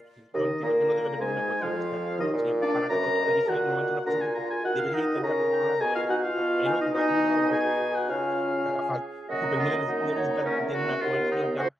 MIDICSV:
0, 0, Header, 1, 6, 480
1, 0, Start_track
1, 0, Key_signature, -6, "minor"
1, 0, Tempo, 574163
1, 45, Time_signature, 2, 2, 24, 8
1, 5810, Key_signature, 6, "major"
1, 6284, Tempo, 591716
1, 7724, Tempo, 574163
1, 9730, End_track
2, 0, Start_track
2, 0, Title_t, "Flute"
2, 0, Program_c, 0, 73
2, 291, Note_on_c, 0, 63, 59
2, 513, Note_off_c, 0, 63, 0
2, 527, Note_on_c, 0, 70, 74
2, 994, Note_off_c, 0, 70, 0
2, 999, Note_on_c, 0, 68, 70
2, 1351, Note_off_c, 0, 68, 0
2, 1356, Note_on_c, 0, 65, 75
2, 1830, Note_on_c, 0, 63, 61
2, 1843, Note_off_c, 0, 65, 0
2, 1951, Note_off_c, 0, 63, 0
2, 2191, Note_on_c, 0, 77, 79
2, 2241, Note_off_c, 0, 77, 0
2, 2669, Note_on_c, 0, 75, 72
2, 2720, Note_off_c, 0, 75, 0
2, 3156, Note_on_c, 0, 75, 57
2, 3206, Note_off_c, 0, 75, 0
2, 3648, Note_on_c, 0, 77, 47
2, 3698, Note_off_c, 0, 77, 0
2, 4133, Note_on_c, 0, 78, 56
2, 4183, Note_off_c, 0, 78, 0
2, 4608, Note_on_c, 0, 79, 63
2, 4659, Note_off_c, 0, 79, 0
2, 5085, Note_on_c, 0, 80, 65
2, 5135, Note_off_c, 0, 80, 0
2, 5564, Note_on_c, 0, 80, 86
2, 5614, Note_off_c, 0, 80, 0
2, 5801, Note_on_c, 0, 80, 81
2, 6248, Note_off_c, 0, 80, 0
2, 6280, Note_on_c, 0, 80, 78
2, 6742, Note_off_c, 0, 80, 0
2, 6747, Note_on_c, 0, 80, 62
2, 7461, Note_off_c, 0, 80, 0
2, 7725, Note_on_c, 0, 78, 42
2, 7842, Note_on_c, 0, 82, 38
2, 7854, Note_off_c, 0, 78, 0
2, 7962, Note_on_c, 0, 78, 39
2, 7975, Note_off_c, 0, 82, 0
2, 8087, Note_on_c, 0, 82, 38
2, 8100, Note_off_c, 0, 78, 0
2, 8203, Note_off_c, 0, 82, 0
2, 8208, Note_on_c, 0, 78, 41
2, 8327, Note_on_c, 0, 82, 43
2, 8340, Note_off_c, 0, 78, 0
2, 8451, Note_on_c, 0, 78, 46
2, 8463, Note_off_c, 0, 82, 0
2, 8570, Note_on_c, 0, 82, 39
2, 8583, Note_off_c, 0, 78, 0
2, 8680, Note_off_c, 0, 82, 0
2, 8685, Note_on_c, 0, 78, 50
2, 8804, Note_on_c, 0, 76, 45
2, 8817, Note_off_c, 0, 78, 0
2, 8918, Note_on_c, 0, 78, 45
2, 8931, Note_off_c, 0, 76, 0
2, 9042, Note_on_c, 0, 76, 42
2, 9054, Note_off_c, 0, 78, 0
2, 9159, Note_off_c, 0, 76, 0
2, 9164, Note_on_c, 0, 78, 54
2, 9278, Note_on_c, 0, 75, 52
2, 9291, Note_off_c, 0, 78, 0
2, 9396, Note_on_c, 0, 78, 52
2, 9409, Note_off_c, 0, 75, 0
2, 9516, Note_on_c, 0, 75, 48
2, 9528, Note_off_c, 0, 78, 0
2, 9629, Note_off_c, 0, 75, 0
2, 9634, Note_on_c, 0, 78, 57
2, 9730, Note_off_c, 0, 78, 0
2, 9730, End_track
3, 0, Start_track
3, 0, Title_t, "Oboe"
3, 0, Program_c, 1, 68
3, 295, Note_on_c, 1, 75, 57
3, 533, Note_on_c, 1, 82, 66
3, 545, Note_off_c, 1, 75, 0
3, 1003, Note_off_c, 1, 82, 0
3, 1008, Note_on_c, 1, 80, 71
3, 1358, Note_on_c, 1, 77, 66
3, 1371, Note_off_c, 1, 80, 0
3, 1834, Note_off_c, 1, 77, 0
3, 1840, Note_on_c, 1, 75, 62
3, 1892, Note_off_c, 1, 75, 0
3, 2190, Note_on_c, 1, 74, 86
3, 2412, Note_off_c, 1, 74, 0
3, 2421, Note_on_c, 1, 82, 98
3, 2915, Note_on_c, 1, 78, 82
3, 2927, Note_off_c, 1, 82, 0
3, 3392, Note_off_c, 1, 78, 0
3, 3397, Note_on_c, 1, 82, 76
3, 3518, Note_on_c, 1, 80, 64
3, 3531, Note_off_c, 1, 82, 0
3, 3635, Note_off_c, 1, 80, 0
3, 3640, Note_on_c, 1, 82, 66
3, 3760, Note_off_c, 1, 82, 0
3, 3765, Note_on_c, 1, 80, 66
3, 3880, Note_off_c, 1, 80, 0
3, 3885, Note_on_c, 1, 78, 80
3, 4005, Note_on_c, 1, 77, 71
3, 4017, Note_off_c, 1, 78, 0
3, 4130, Note_on_c, 1, 75, 64
3, 4142, Note_off_c, 1, 77, 0
3, 4371, Note_off_c, 1, 75, 0
3, 4376, Note_on_c, 1, 82, 78
3, 4855, Note_on_c, 1, 80, 89
3, 4868, Note_off_c, 1, 82, 0
3, 4973, Note_off_c, 1, 80, 0
3, 4978, Note_on_c, 1, 77, 81
3, 5031, Note_off_c, 1, 77, 0
3, 5094, Note_on_c, 1, 78, 86
3, 5148, Note_off_c, 1, 78, 0
3, 5211, Note_on_c, 1, 77, 78
3, 5680, Note_off_c, 1, 77, 0
3, 5695, Note_on_c, 1, 75, 73
3, 5748, Note_off_c, 1, 75, 0
3, 5809, Note_on_c, 1, 75, 102
3, 6276, Note_off_c, 1, 75, 0
3, 6288, Note_on_c, 1, 80, 91
3, 6638, Note_on_c, 1, 78, 78
3, 6650, Note_off_c, 1, 80, 0
3, 6758, Note_on_c, 1, 77, 66
3, 6770, Note_off_c, 1, 78, 0
3, 7481, Note_off_c, 1, 77, 0
3, 7731, Note_on_c, 1, 66, 49
3, 7957, Note_off_c, 1, 66, 0
3, 7976, Note_on_c, 1, 65, 48
3, 8083, Note_off_c, 1, 65, 0
3, 8211, Note_on_c, 1, 63, 44
3, 8682, Note_off_c, 1, 63, 0
3, 8694, Note_on_c, 1, 61, 52
3, 8801, Note_off_c, 1, 61, 0
3, 8929, Note_on_c, 1, 66, 58
3, 9166, Note_on_c, 1, 65, 52
3, 9179, Note_off_c, 1, 66, 0
3, 9406, Note_off_c, 1, 65, 0
3, 9415, Note_on_c, 1, 63, 53
3, 9521, Note_off_c, 1, 63, 0
3, 9645, Note_on_c, 1, 66, 59
3, 9730, Note_off_c, 1, 66, 0
3, 9730, End_track
4, 0, Start_track
4, 0, Title_t, "French horn"
4, 0, Program_c, 2, 60
4, 290, Note_on_c, 2, 63, 64
4, 398, Note_off_c, 2, 63, 0
4, 535, Note_on_c, 2, 70, 89
4, 1007, Note_on_c, 2, 68, 82
4, 1020, Note_off_c, 2, 70, 0
4, 1360, Note_off_c, 2, 68, 0
4, 1365, Note_on_c, 2, 65, 85
4, 1848, Note_on_c, 2, 63, 74
4, 1860, Note_off_c, 2, 65, 0
4, 1960, Note_off_c, 2, 63, 0
4, 2195, Note_on_c, 2, 62, 102
4, 2302, Note_off_c, 2, 62, 0
4, 2436, Note_on_c, 2, 70, 102
4, 2501, Note_on_c, 2, 71, 102
4, 2514, Note_off_c, 2, 70, 0
4, 2564, Note_on_c, 2, 70, 92
4, 2577, Note_off_c, 2, 71, 0
4, 2630, Note_on_c, 2, 71, 90
4, 2643, Note_off_c, 2, 70, 0
4, 2697, Note_on_c, 2, 70, 116
4, 2710, Note_off_c, 2, 71, 0
4, 2911, Note_on_c, 2, 66, 101
4, 2924, Note_off_c, 2, 70, 0
4, 3395, Note_off_c, 2, 66, 0
4, 3401, Note_on_c, 2, 70, 98
4, 3456, Note_off_c, 2, 70, 0
4, 3535, Note_on_c, 2, 68, 71
4, 3650, Note_on_c, 2, 70, 84
4, 3663, Note_off_c, 2, 68, 0
4, 3770, Note_off_c, 2, 70, 0
4, 3776, Note_on_c, 2, 68, 67
4, 3829, Note_off_c, 2, 68, 0
4, 3885, Note_on_c, 2, 66, 82
4, 3940, Note_off_c, 2, 66, 0
4, 4013, Note_on_c, 2, 65, 76
4, 4126, Note_on_c, 2, 63, 88
4, 4138, Note_off_c, 2, 65, 0
4, 4372, Note_on_c, 2, 70, 105
4, 4385, Note_off_c, 2, 63, 0
4, 4856, Note_on_c, 2, 68, 111
4, 4868, Note_off_c, 2, 70, 0
4, 4975, Note_off_c, 2, 68, 0
4, 4984, Note_on_c, 2, 65, 87
4, 5036, Note_off_c, 2, 65, 0
4, 5090, Note_on_c, 2, 66, 99
4, 5145, Note_off_c, 2, 66, 0
4, 5211, Note_on_c, 2, 65, 109
4, 5697, Note_on_c, 2, 63, 95
4, 5709, Note_off_c, 2, 65, 0
4, 5801, Note_off_c, 2, 63, 0
4, 5806, Note_on_c, 2, 63, 126
4, 6275, Note_off_c, 2, 63, 0
4, 6282, Note_on_c, 2, 68, 115
4, 6629, Note_off_c, 2, 68, 0
4, 6645, Note_on_c, 2, 66, 81
4, 6749, Note_off_c, 2, 66, 0
4, 6754, Note_on_c, 2, 65, 85
4, 7464, Note_off_c, 2, 65, 0
4, 7727, Note_on_c, 2, 58, 41
4, 7854, Note_on_c, 2, 61, 40
4, 7867, Note_off_c, 2, 58, 0
4, 7976, Note_on_c, 2, 58, 39
4, 7988, Note_off_c, 2, 61, 0
4, 8092, Note_on_c, 2, 61, 40
4, 8105, Note_off_c, 2, 58, 0
4, 8205, Note_off_c, 2, 61, 0
4, 8210, Note_on_c, 2, 58, 43
4, 8334, Note_on_c, 2, 61, 40
4, 8346, Note_off_c, 2, 58, 0
4, 8454, Note_on_c, 2, 58, 44
4, 8467, Note_off_c, 2, 61, 0
4, 8576, Note_on_c, 2, 61, 42
4, 8588, Note_off_c, 2, 58, 0
4, 8694, Note_off_c, 2, 61, 0
4, 8699, Note_on_c, 2, 58, 50
4, 8818, Note_on_c, 2, 61, 46
4, 8831, Note_off_c, 2, 58, 0
4, 8934, Note_on_c, 2, 58, 43
4, 8947, Note_off_c, 2, 61, 0
4, 9055, Note_on_c, 2, 61, 44
4, 9067, Note_off_c, 2, 58, 0
4, 9168, Note_off_c, 2, 61, 0
4, 9173, Note_on_c, 2, 63, 53
4, 9292, Note_on_c, 2, 59, 45
4, 9304, Note_off_c, 2, 63, 0
4, 9409, Note_on_c, 2, 63, 54
4, 9422, Note_off_c, 2, 59, 0
4, 9527, Note_on_c, 2, 59, 49
4, 9539, Note_off_c, 2, 63, 0
4, 9639, Note_off_c, 2, 59, 0
4, 9644, Note_on_c, 2, 62, 54
4, 9730, Note_off_c, 2, 62, 0
4, 9730, End_track
5, 0, Start_track
5, 0, Title_t, "Clarinet"
5, 0, Program_c, 3, 71
5, 283, Note_on_c, 3, 51, 64
5, 509, Note_off_c, 3, 51, 0
5, 522, Note_on_c, 3, 58, 84
5, 994, Note_off_c, 3, 58, 0
5, 998, Note_on_c, 3, 56, 89
5, 1351, Note_off_c, 3, 56, 0
5, 1356, Note_on_c, 3, 53, 82
5, 1823, Note_off_c, 3, 53, 0
5, 1829, Note_on_c, 3, 51, 70
5, 1884, Note_off_c, 3, 51, 0
5, 2185, Note_on_c, 3, 58, 75
5, 2273, Note_off_c, 3, 58, 0
5, 2669, Note_on_c, 3, 58, 65
5, 2757, Note_off_c, 3, 58, 0
5, 3154, Note_on_c, 3, 58, 57
5, 3243, Note_off_c, 3, 58, 0
5, 3395, Note_on_c, 3, 62, 64
5, 3507, Note_off_c, 3, 62, 0
5, 3636, Note_on_c, 3, 65, 66
5, 3879, Note_off_c, 3, 65, 0
5, 4125, Note_on_c, 3, 63, 55
5, 4214, Note_off_c, 3, 63, 0
5, 4615, Note_on_c, 3, 63, 61
5, 4702, Note_off_c, 3, 63, 0
5, 5087, Note_on_c, 3, 63, 74
5, 5175, Note_off_c, 3, 63, 0
5, 5565, Note_on_c, 3, 63, 74
5, 5652, Note_off_c, 3, 63, 0
5, 5806, Note_on_c, 3, 63, 101
5, 6251, Note_off_c, 3, 63, 0
5, 6277, Note_on_c, 3, 63, 82
5, 6743, Note_off_c, 3, 63, 0
5, 6754, Note_on_c, 3, 61, 68
5, 7178, Note_off_c, 3, 61, 0
5, 7231, Note_on_c, 3, 68, 60
5, 7691, Note_off_c, 3, 68, 0
5, 7721, Note_on_c, 3, 75, 89
5, 8448, Note_on_c, 3, 73, 65
5, 8460, Note_off_c, 3, 75, 0
5, 8686, Note_on_c, 3, 70, 76
5, 8698, Note_off_c, 3, 73, 0
5, 9166, Note_off_c, 3, 70, 0
5, 9644, Note_on_c, 3, 72, 101
5, 9730, Note_off_c, 3, 72, 0
5, 9730, End_track
6, 0, Start_track
6, 0, Title_t, "Bassoon"
6, 0, Program_c, 4, 70
6, 283, Note_on_c, 4, 39, 62
6, 393, Note_off_c, 4, 39, 0
6, 527, Note_on_c, 4, 46, 73
6, 997, Note_off_c, 4, 46, 0
6, 1000, Note_on_c, 4, 44, 65
6, 1352, Note_off_c, 4, 44, 0
6, 1360, Note_on_c, 4, 41, 78
6, 1836, Note_on_c, 4, 39, 68
6, 1849, Note_off_c, 4, 41, 0
6, 1949, Note_off_c, 4, 39, 0
6, 1954, Note_on_c, 4, 46, 86
6, 2350, Note_off_c, 4, 46, 0
6, 2425, Note_on_c, 4, 42, 91
6, 2830, Note_off_c, 4, 42, 0
6, 2911, Note_on_c, 4, 46, 79
6, 3321, Note_off_c, 4, 46, 0
6, 3398, Note_on_c, 4, 46, 69
6, 3806, Note_off_c, 4, 46, 0
6, 3882, Note_on_c, 4, 51, 68
6, 4290, Note_off_c, 4, 51, 0
6, 4368, Note_on_c, 4, 49, 73
6, 4773, Note_off_c, 4, 49, 0
6, 4851, Note_on_c, 4, 47, 78
6, 5251, Note_off_c, 4, 47, 0
6, 5324, Note_on_c, 4, 47, 87
6, 5726, Note_off_c, 4, 47, 0
6, 5806, Note_on_c, 4, 47, 101
6, 6750, Note_on_c, 4, 49, 71
6, 6762, Note_off_c, 4, 47, 0
6, 7477, Note_off_c, 4, 49, 0
6, 7724, Note_on_c, 4, 42, 54
6, 8154, Note_off_c, 4, 42, 0
6, 8212, Note_on_c, 4, 42, 52
6, 8635, Note_off_c, 4, 42, 0
6, 8692, Note_on_c, 4, 40, 55
6, 9113, Note_off_c, 4, 40, 0
6, 9169, Note_on_c, 4, 39, 62
6, 9590, Note_off_c, 4, 39, 0
6, 9645, Note_on_c, 4, 38, 68
6, 9730, Note_off_c, 4, 38, 0
6, 9730, End_track
0, 0, End_of_file